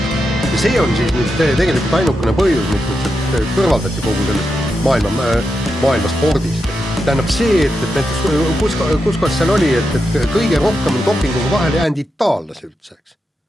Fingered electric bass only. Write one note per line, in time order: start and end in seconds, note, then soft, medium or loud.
0.11 0.37 C2 medium
0.44 0.70 C2 medium
0.76 1.02 C2 medium
1.09 1.35 C2 medium
1.42 1.68 C2 medium
1.74 2.00 C2 medium
2.07 2.33 C2 medium
2.40 2.70 A1 loud
2.73 3.34 C2 loud
3.38 3.68 B1 loud
3.71 4.01 A1 medium
4.04 4.34 C2 medium
4.37 4.67 D2 medium
4.70 5.00 A1 medium
5.01 5.31 E2 loud
5.34 5.64 C2 medium
5.68 6.28 E2 medium
6.32 6.62 A1 medium
6.65 6.95 A1 medium
6.98 7.28 A1 medium
7.30 7.60 C2 medium
7.62 7.93 A1 loud
7.96 8.57 C2 loud
8.60 8.91 B1 loud
8.93 9.23 A1 medium
9.26 9.56 C2 medium
9.59 9.89 D2 medium
9.92 10.22 A1 medium
10.24 10.54 D2 loud
10.56 10.86 C2 medium
10.89 11.19 G2 medium
11.21 11.84 C2 medium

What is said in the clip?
eks. ja see on siis nüüd te- tegelikult ainukene põhjus, miks nad sealt äh, kõrvaldati kogu sellest maailma, maailma spordist, eks. tähendab see, et, et näiteks äh, kus, kus kohas seal oli, et, et kõige rohkem on dopinguga vahele jäänud itaallasi üldse, eks.